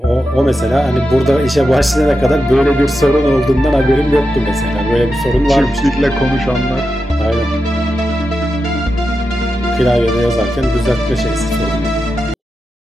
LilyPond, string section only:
\new Staff \with { instrumentName = "String section" } { \time 4/4 \key d \minor \tempo 4 = 136 << { <f a e'>1 | <g bes f'>1 | <e a e'>1 | <g bes f'>1 |
<f a e'>1 | <g bes f'>1 | <e a e'>1 | } \\ { d1~ | d1~ | d1~ | d1~ |
d1~ | d1 | d1 | } >> }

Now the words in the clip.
o, o mesela hani burada işe başlayana kadar böyle bir sorun olduğundan haberim yoktu mesela. Böyle bir sorun varmış. Çift dille konuşanlar. Aynen. Klavyede yazarken düzeltme şeysi sorunu.